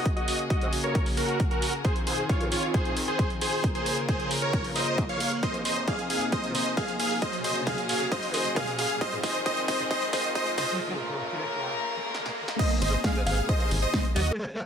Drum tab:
CC |----------------|----------------|----------------|----------------|
HH |xxoxxxoxxooxxxo-|xxoxxxoxxxoxxxoo|xxoxxxo-xooxxxox|xxoxxxoxxxoxxxoo|
SD |----------------|----------------|----------------|----------------|
BD |o---o---o---o---|o---o---o---o---|o---o---o---o---|o---o---o---o---|

CC |----------------|----------------|----------------|x---------------|
HH |xxoxxxoxxooxxxox|xxoxxxoxxxoxxxoo|----------------|xxoxxxoxxxo-xxox|
SD |----------------|----------------|------------oo-o|----o-------o---|
BD |o---o---o---o---|o-o-o-o-o-o-o-o-|----------------|o---o---o---o---|